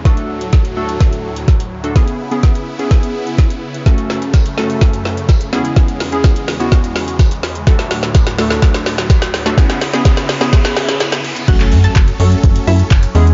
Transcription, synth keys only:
\new Staff \with { instrumentName = "Synth keys" } { \time 4/4 \key fis \minor \tempo 4 = 126 <a d' fis' a'>4 r8 <a d' fis' a'>4~ <a d' fis' a'>16 r4 <a d' fis' a'>16 | <b e' gis'>8 r16 <b cis' e' gis'>8 r8 <b cis' e' gis'>4~ <b cis' e' gis'>16 r4 | <a cis' fis' a'>4 r8 <a cis' fis' a'>4~ <a cis' fis' a'>16 r8. <b cis' e' gis'>8~ | <b cis' e' gis'>8 r16 <b cis' e' gis'>8 r8 <b cis' e' fis'>4~ <b cis' e' fis'>16 r4 |
<a d' fis' a'>4 r8 <a d' fis' a'>4~ <a d' fis' a'>16 r4 <a d' fis' a'>16 | <b cis' e' gis'>8 r16 <b cis' e' gis'>8 r8 <b cis' e' gis'>4~ <b cis' e' gis'>16 r4 | <fis a cis' fis' a'>16 <fis a cis' fis' a'>8. r8 <fis a cis' fis' a'>4~ <fis a cis' fis' a'>16 r8. <gis b cis' e' gis'>8 | }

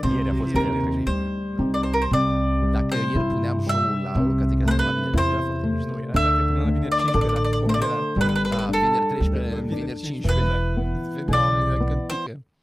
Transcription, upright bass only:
\new Staff \with { instrumentName = "Upright bass" } { \clef bass \time 2/4 \key c \minor \tempo 4 = 58 c,8 ees,8 d,8 c,8 | \key c \major c,4 g,4 | c,4 e,4 | d,4 a,,4 |
g,,4 d,4 | e,,4 b,,4 | }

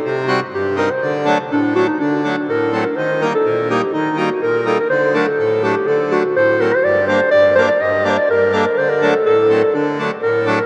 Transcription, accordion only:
\new Staff \with { instrumentName = "Accordion" } { \clef bass \time 2/4 \tempo 4 = 124 << { r8 <g c' fis'>16 r8. <g c' ees'>16 r16 | r8 <fis a d'>16 r8. <fis a d'>16 r16 | r8 <fis a d'>16 r8. <fis a c'>16 r16 | r8 <g bes ees'>16 r8. <g bes ees'>16 r16 |
r8 <g bes ees'>16 r8. <g bes ees'>16 r16 | r8 <fis a d'>16 r8. <fis a d'>16 r16 | r8 <fis a d'>16 r8. <fis a c'>16 r16 | r8 <g bes d'>16 r8. <g bes d'>16 r16 |
r8 <g bes d'>16 r8. <g bes d'>16 r16 | r8 <fis a d'>16 r8. <fis a c'>16 r16 | r8 <fis a d'>16 r8. <fis a d'>16 r16 | } \\ { c4 g,4 | d4 a,4 | d4 a,4 | ees4 bes,4 |
ees4 bes,4 | d4 a,4 | d4 a,4 | g,4 g,4 |
g,4 g,4 | d4 a,4 | d4 a,4 | } >> }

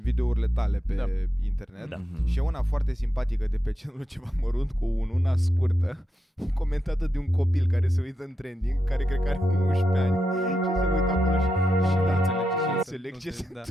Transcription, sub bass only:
\new Staff \with { instrumentName = "Sub bass" } { \clef bass \time 4/4 \key ees \dorian \tempo 4 = 112 bes,,4~ bes,,16 r16 f,,4~ f,,16 r4 r16 | bes,,8 r16 aes,,8 r16 f,,4~ f,,16 r4 r16 | f,,8 r16 ees,,8 r16 f,4~ f,16 r4 r16 | f,,8 r16 ees,,8 r16 f,4~ f,16 r4 r16 |
ges,,4~ ges,,16 r16 ges,4~ ges,16 r4 r16 | ges,,8 r16 des,8 r16 ges,4~ ges,16 r4 r16 | }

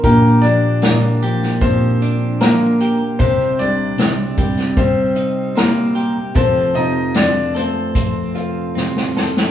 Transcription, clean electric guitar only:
\new Staff \with { instrumentName = "Clean electric guitar" } { \time 4/4 \key c \dorian \tempo 4 = 76 <bes, g'>8 d'8 bes8 g'8 f8 d'8 bes8 g'8 | <c g'>4 c'8 g'8 g8 ees'8 c'8 g'8 | <f a'>8 f'8 c'8 a'8 c'8 f'8 c'8 a'8 | }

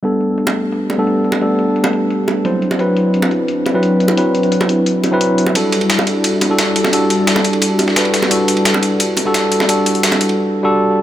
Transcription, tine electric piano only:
\new Staff \with { instrumentName = "Tine electric piano" } { \time 4/4 \key e \minor \tempo 4 = 174 <g b d' a'>2~ <g b d' a'>8. <g b d' a'>16 r4 | <g b d' a'>16 r2 r8. <fis c' e' c''>4 | <fis c' e' b'>2~ <fis c' e' b'>8. <fis c' e' b'>16 r4 | <fis c' e' b'>16 r2 r8 <fis c' e' b'>4~ <fis c' e' b'>16 |
<g d' fis' a'>2~ <g d' fis' a'>8. <g d' fis' a'>16 r4 | <g d' fis' a'>16 r2 r8. <g d' fis' b'>4 | <g d' fis' a'>2~ <g d' fis' a'>8. <g d' fis' a'>16 r4 | <g d' fis' a'>16 r2 r8 <g d' fis' a'>4~ <g d' fis' a'>16 | }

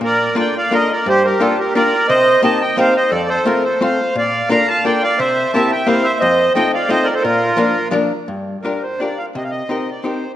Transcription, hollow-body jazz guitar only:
\new Staff \with { instrumentName = "Hollow-body jazz guitar" } { \time 3/4 \key bes \major \tempo 4 = 174 bes,4 <bes d' f' a' bes'>8 r8 <bes d' f' a' bes'>8 r8 | g,4 <bes d' f' g' bes'>8 r8 <bes d' f' g' bes'>8 r8 | c4 <bes c' ees' g' bes'>8 r8 <bes c' ees' g' bes'>8 r8 | f,4 <a c' f' a' c''>8 r8 <a c' f' a' c''>8 r8 |
bes,4 <bes d' f' a' bes'>8 r8 <bes d' f' a' bes'>8 r8 | c4 <bes c' e' g' bes'>8 r8 <bes c' e' g' bes'>8 r8 | f,4 <a c' ees' f' a'>8 r8 <a c' ees' f' a'>8 r8 | bes,4 <f bes d' f' bes'>8 r8 <f bes d' f' bes'>8 r8 |
\key g \minor g,4 <d' f' g' bes'>8 r8 <d' f' g' bes'>8 r8 | c4 <c' ees' g' bes'>8 r8 <c' ees' g' bes'>8 r8 | }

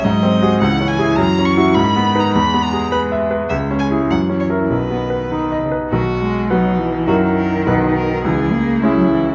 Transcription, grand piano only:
\new Staff \with { instrumentName = "Grand piano" } { \time 2/4 \key b \major \tempo 4 = 103 \tuplet 3/2 { gis,8 bis8 <fis' gis'>8 cis,8 cis'8 <e' gis'>8 } | \tuplet 3/2 { fis,8 cis'8 <e' fis'>8 gis,8 b8 <dis' b'>8 } | \tuplet 3/2 { e,8 b8 gis'8 b'8 e''8 b'8 } | \tuplet 3/2 { cis,8 cis'8 <e' gis'>8 fis,8 cis'8 <e' ais'>8 } |
\tuplet 3/2 { b,,8 b8 b'8 dis'8 dis''8 b'8 } | b,,4 <b fis' b'>4 | <fis, e' fis' ais'>4 <b,, dis' fis' b'>4 | cis,4 <cis' e' gis'>4 | }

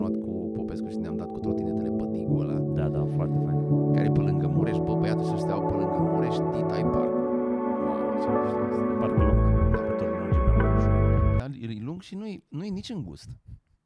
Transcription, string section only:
\new Staff \with { instrumentName = "String section" } { \time 4/4 \key a \mixolydian \tempo 4 = 105 <a g'>1 | <d a fis'>1 | <e d' a'>1 | <a b d'>1 |
g1 | }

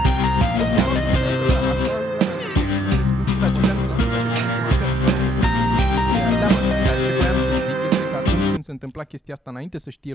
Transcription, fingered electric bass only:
\new Staff \with { instrumentName = "Fingered electric bass" } { \clef bass \time 4/4 \key c \minor \tempo 4 = 84 c,8 bes,,8 c,8 c8 c,8 r4 g,8 | c,8 c,4 bes,4 c,4 bes,,8 | c,8 bes,,8 c,8 c8 c,8 r4 g,8 | }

